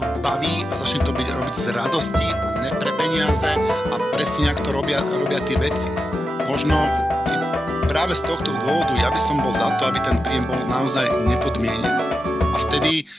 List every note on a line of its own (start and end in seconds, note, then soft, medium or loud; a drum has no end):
0.00 0.41 A2 medium
0.00 0.10 C4 medium
0.00 0.11 F4 medium
0.00 0.11 A4 medium
0.00 0.14 A4 soft
0.00 0.14 C5 medium
0.00 0.11 D5 medium
0.00 0.14 F5 medium
0.00 pandeiro soft
0.00 tamborim medium
0.00 shaker soft
0.15 0.39 C4 medium
0.15 0.39 F4 medium
0.15 0.40 A4 medium
0.15 muted cavaquinho stroke soft
0.15 pandeiro medium
0.15 shaker medium
0.28 0.43 A4 soft
0.28 0.43 C5 medium
0.28 0.42 F5 medium
0.28 pandeiro soft
0.28 tamborim medium
0.28 shaker medium
0.28 surdo soft
0.44 0.98 G2 medium
0.44 0.82 F3 medium
0.44 0.82 B3 medium
0.44 0.83 D4 medium
0.44 0.57 F4 soft
0.44 0.58 G4 soft
0.44 0.58 B4 soft
0.44 0.57 D5 medium
0.44 pandeiro medium
0.44 tamborim medium
0.44 shaker medium
0.44 surdo medium
0.59 0.86 G4 medium
0.59 0.85 B4 medium
0.59 0.83 D5 medium
0.59 pandeiro soft
0.59 shaker soft
0.72 pandeiro medium
0.72 tamborim medium
0.72 surdo soft
0.85 1.24 F3 medium
0.85 1.24 B3 medium
0.85 1.24 D4 medium
0.85 1.14 G4 medium
0.85 1.14 B4 medium
0.85 1.13 D5 medium
0.85 pandeiro medium
0.85 shaker medium
0.85 surdo soft
1.00 1.55 D3 medium
1.00 pandeiro medium
1.00 tamborim medium
1.00 shaker medium
1.00 surdo loud
1.15 1.28 G4 medium
1.15 1.28 B4 medium
1.15 1.28 D5 medium
1.15 pandeiro soft
1.15 tamborim medium
1.15 shaker soft
1.28 1.46 F3 medium
1.28 1.46 B3 medium
1.28 1.46 D4 medium
1.28 1.42 F4 soft
1.28 1.42 G4 soft
1.28 1.41 B4 medium
1.28 1.40 D5 medium
1.28 pandeiro medium
1.28 shaker medium
1.41 1.56 G4 medium
1.41 1.56 B4 medium
1.41 1.56 D5 medium
1.41 pandeiro medium
1.41 tamborim medium
1.41 shaker medium
1.41 surdo soft
1.57 2.12 C3 medium
1.57 1.96 G3 medium
1.57 1.96 A3 medium
1.57 1.96 E4 medium
1.57 1.70 A4 soft
1.57 1.71 C5 soft
1.57 1.70 E5 soft
1.57 pandeiro medium
1.57 shaker medium
1.57 surdo medium
1.71 1.84 C5 medium
1.71 1.85 E5 medium
1.71 pandeiro soft
1.71 shaker soft
1.85 1.94 C5 medium
1.85 muted cavaquinho stroke soft
1.85 pandeiro medium
1.85 tamborim medium
1.85 shaker medium
1.98 2.38 G3 medium
1.98 2.38 A3 medium
1.98 2.38 E4 medium
1.98 2.14 C5 medium
1.98 2.12 E5 medium
1.98 pandeiro medium
1.98 tamborim medium
1.98 shaker medium
1.98 surdo soft
2.14 2.69 G2 medium
2.14 2.27 A4 soft
2.14 2.28 C5 medium
2.14 2.71 E5 medium
2.14 2.27 E5 medium
2.14 pandeiro medium
2.14 shaker medium
2.14 surdo medium
2.29 2.42 C5 soft
2.29 2.42 E5 medium
2.29 pandeiro soft
2.29 tamborim medium
2.29 shaker soft
2.42 2.67 G3 medium
2.42 2.67 A3 medium
2.42 2.67 E4 medium
2.42 muted cavaquinho stroke soft
2.42 pandeiro medium
2.56 2.71 C5 soft
2.56 2.70 E5 medium
2.56 pandeiro medium
2.56 tamborim medium
2.56 shaker medium
2.56 surdo soft
2.71 3.26 C3 medium
2.71 3.10 G3 medium
2.71 3.10 A3 medium
2.71 3.10 E4 medium
2.71 2.85 A4 soft
2.71 2.85 C5 soft
2.71 2.76 D5 medium
2.71 2.85 E5 medium
2.71 pandeiro medium
2.71 tamborim medium
2.71 shaker medium
2.71 surdo medium
2.85 2.98 C5 medium
2.85 3.13 C5 soft
2.85 3.11 E5 medium
2.85 pandeiro soft
2.85 shaker soft
2.99 3.26 B4 medium
2.99 pandeiro medium
2.99 tamborim medium
2.99 shaker medium
3.13 3.52 G3 medium
3.13 3.52 A3 medium
3.13 3.52 E4 medium
3.13 3.42 C5 medium
3.13 3.41 E5 medium
3.13 pandeiro medium
3.13 shaker medium
3.13 surdo soft
3.28 3.82 G2 medium
3.28 3.33 A4 medium
3.28 pandeiro medium
3.28 tamborim medium
3.28 shaker medium
3.28 surdo loud
3.42 3.55 G4 medium
3.42 3.56 C5 medium
3.42 3.56 E5 medium
3.42 pandeiro soft
3.42 tamborim medium
3.42 shaker soft
3.56 3.80 G3 soft
3.56 3.81 A3 medium
3.56 3.81 E4 medium
3.56 3.71 A4 medium
3.56 3.70 A4 soft
3.56 3.70 C5 soft
3.56 3.68 E5 medium
3.56 pandeiro medium
3.69 3.97 B4 medium
3.69 3.85 C5 medium
3.69 3.84 E5 medium
3.69 pandeiro medium
3.69 tamborim medium
3.69 shaker medium
3.69 surdo soft
3.85 4.40 B2 medium
3.85 4.02 F#3 medium
3.85 4.03 A3 soft
3.85 3.98 D#4 soft
3.85 4.03 D#4 medium
3.85 3.99 A4 soft
3.85 3.99 B4 soft
3.85 3.99 D#5 medium
3.85 pandeiro medium
3.85 shaker medium
3.85 surdo medium
3.99 4.13 A4 medium
3.99 4.13 B4 medium
3.99 4.13 D#5 medium
3.99 pandeiro soft
3.99 shaker soft
4.13 4.40 F#3 medium
4.13 4.41 A3 medium
4.13 4.41 D#4 medium
4.13 4.67 C#5 medium
4.13 muted cavaquinho stroke soft
4.13 pandeiro medium
4.13 tamborim medium
4.26 4.41 A4 soft
4.26 4.41 B4 medium
4.26 4.40 D#5 medium
4.26 pandeiro medium
4.26 tamborim medium
4.26 shaker medium
4.26 surdo soft
4.42 4.96 F#2 medium
4.42 4.55 D#4 soft
4.42 4.55 A4 soft
4.42 4.56 B4 soft
4.42 4.55 D#5 medium
4.42 pandeiro medium
4.42 shaker medium
4.42 surdo loud
4.57 4.95 F#3 medium
4.57 4.96 A3 medium
4.57 4.96 D#4 medium
4.57 4.69 A4 soft
4.57 4.70 B4 medium
4.57 4.70 D#5 medium
4.57 pandeiro soft
4.57 tamborim medium
4.57 shaker soft
4.70 4.84 D#4 medium
4.70 muted cavaquinho stroke soft
4.70 pandeiro medium
4.70 shaker medium
4.83 5.00 E4 medium
4.83 4.98 A4 soft
4.83 4.98 B4 soft
4.83 4.97 D#5 medium
4.83 pandeiro medium
4.83 tamborim medium
4.83 shaker medium
4.83 surdo soft
4.98 5.53 B2 medium
4.98 5.23 F#3 medium
4.98 5.24 A3 medium
4.98 5.12 D#4 soft
4.98 5.24 D#4 medium
4.98 5.26 F#4 medium
4.98 5.13 A4 soft
4.98 5.13 B4 medium
4.98 5.12 D#5 soft
4.98 pandeiro medium
4.98 tamborim medium
4.98 shaker medium
4.98 surdo medium
5.13 5.41 A4 medium
5.13 5.40 B4 medium
5.13 5.39 D#5 medium
5.13 pandeiro soft
5.13 shaker soft
5.26 5.66 F#3 soft
5.26 5.66 A3 soft
5.26 5.66 D#4 medium
5.26 5.40 F#4 medium
5.26 pandeiro medium
5.26 tamborim medium
5.40 6.23 A4 loud
5.40 5.69 A4 medium
5.40 5.69 B4 medium
5.40 5.68 D#5 medium
5.40 pandeiro medium
5.40 shaker medium
5.40 surdo soft
5.56 6.10 F#2 medium
5.56 pandeiro medium
5.56 tamborim medium
5.56 shaker medium
5.56 surdo medium
5.70 6.09 F#3 medium
5.70 6.09 A3 medium
5.70 6.09 D#4 medium
5.70 5.82 A4 medium
5.70 5.83 B4 medium
5.70 5.84 D#5 medium
5.70 pandeiro soft
5.70 tamborim medium
5.70 shaker soft
5.83 5.97 D#4 soft
5.83 5.97 A4 soft
5.83 5.96 B4 medium
5.83 5.95 D#5 medium
5.83 pandeiro medium
5.96 6.12 A4 medium
5.96 6.11 B4 medium
5.96 6.11 D#5 medium
5.96 pandeiro medium
5.96 tamborim medium
5.96 shaker medium
5.96 surdo soft
6.12 6.67 E3 medium
6.12 6.51 B3 soft
6.12 6.26 D4 soft
6.12 6.52 D4 medium
6.12 6.26 G4 soft
6.12 6.52 G4 medium
6.12 6.26 B4 soft
6.12 6.26 E5 medium
6.12 pandeiro medium
6.12 shaker medium
6.12 surdo medium
6.27 6.40 G4 medium
6.27 6.40 B4 medium
6.27 6.40 E5 medium
6.27 pandeiro soft
6.27 shaker soft
6.40 6.48 E5 medium
6.40 muted cavaquinho stroke soft
6.40 pandeiro medium
6.40 tamborim medium
6.40 shaker medium
6.53 6.94 B3 medium
6.53 6.94 D4 medium
6.53 6.94 G4 medium
6.53 6.69 G4 medium
6.53 6.69 B4 medium
6.53 6.68 E5 medium
6.53 pandeiro medium
6.53 tamborim medium
6.53 shaker medium
6.53 surdo soft
6.69 7.24 B2 medium
6.69 6.83 D4 soft
6.69 6.83 G4 medium
6.69 6.84 B4 soft
6.69 6.83 E5 medium
6.69 7.23 G5 loud
6.69 pandeiro medium
6.69 shaker medium
6.69 surdo loud
6.84 6.97 G4 soft
6.84 6.97 B4 medium
6.84 6.97 E5 medium
6.84 pandeiro soft
6.84 tamborim medium
6.84 shaker soft
6.97 7.22 B3 medium
6.97 7.22 D4 medium
6.97 7.23 G4 medium
6.97 muted cavaquinho stroke soft
6.97 pandeiro medium
6.97 shaker medium
7.10 7.26 G4 soft
7.10 7.26 B4 medium
7.10 7.25 E5 medium
7.10 pandeiro soft
7.10 tamborim medium
7.10 shaker medium
7.10 surdo soft
7.26 7.81 E3 medium
7.26 7.54 B3 medium
7.26 7.40 D4 soft
7.26 7.54 D4 medium
7.26 7.40 G4 soft
7.26 7.54 G4 medium
7.26 7.41 B4 soft
7.26 7.40 E5 soft
7.26 7.40 F#5 medium
7.26 pandeiro medium
7.26 tamborim medium
7.26 shaker medium
7.26 surdo medium
7.41 7.68 G4 medium
7.41 7.67 B4 medium
7.41 7.66 E5 medium
7.41 7.55 E5 medium
7.41 pandeiro soft
7.41 shaker soft
7.53 7.82 D5 medium
7.53 pandeiro medium
7.53 tamborim medium
7.53 surdo soft
7.67 8.07 B3 medium
7.67 8.07 D4 medium
7.67 8.08 G4 medium
7.67 7.97 G4 medium
7.67 7.97 B4 medium
7.67 7.96 E5 medium
7.67 pandeiro medium
7.67 shaker medium
7.67 surdo soft
7.83 8.38 B2 medium
7.83 pandeiro medium
7.83 tamborim medium
7.83 shaker medium
7.83 surdo loud
7.98 8.10 G4 medium
7.98 8.11 B4 medium
7.98 8.11 E5 medium
7.98 pandeiro soft
7.98 tamborim medium
7.98 shaker soft
8.11 8.29 B3 soft
8.11 8.25 D4 soft
8.11 8.29 D4 medium
8.11 8.25 G4 medium
8.11 8.29 G4 medium
8.11 8.24 B4 soft
8.11 8.23 E5 medium
8.11 pandeiro medium
8.24 8.39 G4 medium
8.24 8.39 B4 medium
8.24 8.39 E5 medium
8.24 pandeiro medium
8.24 tamborim medium
8.24 shaker medium
8.24 surdo soft
8.40 8.95 A2 medium
8.40 8.58 G3 medium
8.40 8.58 C#4 medium
8.40 8.58 E4 medium
8.40 8.54 G4 soft
8.40 8.54 A4 soft
8.40 8.55 C#5 medium
8.40 8.53 G5 medium
8.40 pandeiro medium
8.40 shaker medium
8.40 surdo medium
8.55 8.68 A4 medium
8.55 8.68 C#5 medium
8.55 8.68 G5 medium
8.55 pandeiro soft
8.55 shaker soft
8.68 8.96 G3 medium
8.68 8.96 C#4 soft
8.68 8.96 E4 medium
8.68 8.97 G5 medium
8.68 muted cavaquinho stroke soft
8.68 pandeiro medium
8.68 tamborim medium
8.81 8.97 A4 medium
8.81 8.96 C#5 medium
8.81 8.96 G5 medium
8.81 pandeiro medium
8.81 tamborim medium
8.81 shaker medium
8.81 surdo soft
8.97 9.52 E3 medium
8.97 9.11 G4 soft
8.97 9.11 A4 medium
8.97 9.12 C#5 medium
8.97 9.11 G5 medium
8.97 9.51 A5 medium
8.97 pandeiro medium
8.97 shaker medium
8.97 surdo medium
9.12 9.37 G3 medium
9.12 9.37 C#4 medium
9.12 9.37 E4 medium
9.12 9.24 A4 medium
9.12 9.25 C#5 medium
9.12 9.25 G5 medium
9.12 pandeiro soft
9.12 tamborim medium
9.12 shaker soft
9.25 muted cavaquinho stroke soft
9.25 pandeiro medium
9.25 shaker medium
9.39 9.50 G3 medium
9.39 9.50 C#4 medium
9.39 9.50 E4 medium
9.39 9.54 A4 medium
9.39 9.54 C#5 soft
9.39 9.53 G5 medium
9.39 pandeiro medium
9.39 tamborim medium
9.39 shaker medium
9.39 surdo soft
9.54 10.09 A2 medium
9.54 9.72 G3 medium
9.54 9.72 C#4 medium
9.54 9.72 E4 medium
9.54 9.68 G4 soft
9.54 9.68 A4 soft
9.54 9.69 C#5 medium
9.54 9.68 G5 medium
9.54 9.67 G5 medium
9.54 pandeiro medium
9.54 tamborim medium
9.54 shaker medium
9.54 surdo medium
9.69 9.96 A4 medium
9.69 9.95 C#5 medium
9.69 9.82 F#5 medium
9.69 9.94 G5 medium
9.69 pandeiro soft
9.69 shaker soft
9.82 10.21 G3 medium
9.82 10.22 C#4 soft
9.82 10.22 E4 medium
9.82 10.10 E5 medium
9.82 pandeiro medium
9.82 tamborim medium
9.82 shaker medium
9.95 10.25 A4 medium
9.95 10.25 C#5 medium
9.95 10.24 G5 medium
9.95 pandeiro medium
9.95 shaker medium
9.95 surdo soft
10.11 10.66 E3 medium
10.11 pandeiro medium
10.11 tamborim medium
10.11 shaker medium
10.11 surdo loud
10.25 10.51 G3 medium
10.25 10.51 C#4 medium
10.25 10.51 E4 medium
10.25 10.38 A4 medium
10.25 10.39 C#5 medium
10.25 10.39 G5 medium
10.25 pandeiro soft
10.25 tamborim medium
10.25 shaker soft
10.39 10.53 G4 soft
10.39 10.53 A4 medium
10.39 10.52 C#5 medium
10.39 10.51 G5 medium
10.39 pandeiro medium
10.39 shaker medium
10.52 10.93 A3 medium
10.52 10.93 C#4 medium
10.52 10.93 F#4 medium
10.52 10.68 A4 medium
10.52 10.67 C#5 medium
10.52 10.67 G5 medium
10.52 pandeiro medium
10.52 tamborim medium
10.52 shaker medium
10.52 surdo soft
10.68 11.24 D3 medium
10.68 10.82 F#4 soft
10.68 10.82 A4 soft
10.68 10.83 C#5 medium
10.68 10.82 D5 soft
10.68 pandeiro medium
10.68 shaker medium
10.68 surdo medium
10.83 10.96 A4 medium
10.83 10.96 C#5 medium
10.83 10.96 D5 medium
10.83 pandeiro soft
10.83 shaker soft
10.96 11.86 D5 medium
10.96 muted cavaquinho stroke soft
10.96 pandeiro medium
10.96 tamborim medium
11.10 11.50 A3 medium
11.10 11.50 F#4 medium
11.10 11.25 A4 medium
11.10 11.25 C#5 medium
11.10 11.24 D5 medium
11.10 pandeiro medium
11.10 tamborim medium
11.10 shaker medium
11.10 surdo soft
11.26 11.81 A2 medium
11.26 11.39 F#4 soft
11.26 11.40 A4 medium
11.26 11.40 C#5 medium
11.26 11.39 D5 medium
11.26 pandeiro medium
11.26 shaker medium
11.26 surdo loud
11.41 11.54 A4 soft
11.41 11.54 C#5 medium
11.41 11.54 D5 medium
11.41 pandeiro soft
11.41 tamborim medium
11.41 shaker soft
11.54 11.71 A3 medium
11.54 11.72 C#4 medium
11.54 11.72 F#4 medium
11.54 muted cavaquinho stroke soft
11.54 pandeiro medium
11.54 shaker medium
11.67 11.83 A4 medium
11.67 11.82 C#5 medium
11.67 11.82 D5 medium
11.67 pandeiro medium
11.67 tamborim medium
11.67 shaker medium
11.67 surdo soft
11.83 12.38 D3 medium
11.83 12.10 A3 medium
11.83 12.10 C#4 medium
11.83 11.96 F#4 soft
11.83 12.10 F#4 medium
11.83 11.97 A4 soft
11.83 11.97 C#5 soft
11.83 11.96 D5 soft
11.83 11.99 F#5 loud
11.83 pandeiro medium
11.83 tamborim medium
11.83 shaker medium
11.83 surdo medium
11.97 12.25 A4 medium
11.97 12.24 C#5 medium
11.97 12.23 D5 medium
11.97 12.12 E5 medium
11.97 pandeiro soft
11.97 shaker soft
12.11 12.20 D5 medium
12.11 pandeiro medium
12.11 tamborim medium
12.11 shaker medium
12.11 surdo soft
12.24 12.64 A3 medium
12.24 12.64 C#4 medium
12.24 12.64 F#4 medium
12.24 12.54 A4 medium
12.24 12.54 C#5 medium
12.24 12.53 D5 medium
12.24 pandeiro medium
12.24 shaker medium
12.24 surdo soft
12.41 12.92 A2 medium
12.41 12.85 C#5 medium
12.41 pandeiro medium
12.41 tamborim medium
12.41 shaker medium
12.41 surdo loud
12.54 12.67 A4 medium
12.54 12.68 C#5 medium
12.54 12.68 D5 medium
12.54 pandeiro soft
12.54 tamborim medium
12.54 shaker soft
12.68 12.92 A3 medium
12.68 12.92 C#4 medium
12.68 12.82 F#4 soft
12.68 12.92 F#4 medium
12.68 12.82 A4 medium
12.68 12.81 C#5 medium
12.68 12.80 D5 medium
12.68 pandeiro medium
12.81 12.92 A4 medium
12.81 12.92 C#5 medium
12.81 12.92 D5 medium
12.81 12.87 D5 medium
12.81 pandeiro medium
12.81 tamborim medium
12.81 shaker medium
12.81 surdo soft